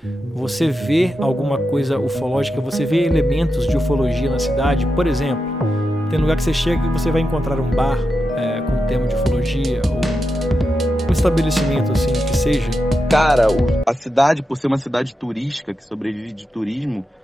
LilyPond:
<<
  \new Staff \with { instrumentName = "Vibraphone" } { \time 4/4 \key gis \minor \tempo 4 = 156 b'8 ais'8 b'8 dis''4. b'8 cis''8 | b'8 ais'8 b'8 dis''4. b'8 cis''8 | b'8 ais'8 b'8 dis''4. b'8 cis''8 | r1 |
r1 | b'8 ais'8 b'8 dis''4. b'8 cis''8 | b'8 ais'8 b'8 dis''4. b'8 cis''8 | b'8 ais'8 b'8 dis''4. b'8 cis''8 |
b'8 ais'8 b'8 dis''4. b'8 cis''8 | }
  \new Staff \with { instrumentName = "Ambient pad" } { \time 4/4 \key gis \minor << { r1 | r1 | <gis gis'>1~ | <gis gis'>1~ |
<gis gis'>1 | <g g'>1 | <gis gis'>1~ | <gis gis'>1~ |
<gis gis'>1 | } \\ { r1 | r1 | <dis b>1~ | <dis b>1 |
<e b>1 | <dis ais>1 | <dis b>1~ | <dis b>1 |
<e b>1 | } >> }
  \new Staff \with { instrumentName = "Synth pluck" } { \clef bass \time 4/4 \key gis \minor gis,8 b,8 gis,8 b,8 gis,8 b,8 gis8 dis8 | gis,8 b,8 gis,8 b,8 gis,8 b,8 gis8 dis8 | r1 | r1 |
r1 | r1 | r1 | r1 |
r1 | }
  \new Staff \with { instrumentName = "808-style bass" } { \clef bass \time 4/4 \key gis \minor r1 | r1 | gis,,4. gis,,2~ gis,,8 | gis,,4. r4 gis,4. |
e,,4. e,,2~ e,,8 | dis,,4. r4 dis,,4. | gis,,4. gis,,4.~ gis,,16 gis,,16 dis,8~ | dis,8. gis,,16 gis,,4. gis,8 gis,,4 |
e,,4. e,,4.~ e,,16 e,,16 e,,8 | }
  \new DrumStaff \with { instrumentName = "Drums" } \drummode { \time 4/4 r4 r4 r4 r4 | r4 r4 r4 r4 | r4 r4 r4 r4 | r4 r4 r4 r4 |
r4 r4 r4 r4 | r4 r4 r4 r4 | <hh bd>8 hh8 hh8 <hh bd>8 \tuplet 3/2 { <hh sn>16 r16 r16 hh16 hh16 hh16 } hh16 bd16 bd8 | hh8 hh16 bd16 <hh bd>8 hh8 <hh sn>4 \tuplet 3/2 { <hh bd>16 hh16 hh16 <hh hho>16 hh16 hh16 } |
<hh bd>8 hh8 hh8 <hh bd>8 \tuplet 3/2 { <hh sn>16 r16 r16 hh16 hh16 hh16 } hh16 bd16 bd8 | }
>>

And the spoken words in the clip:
você vê alguma coisa ufológica, você vê elementos de ufologia na cidade. Por exemplo, tem lugar que você chega e você vai encontrar um bar é, com tema de ufologia ou um, um estabelecimento assim que seja. Cara, o, a cidade, por ser uma cidade turística que sobrevive de turismo,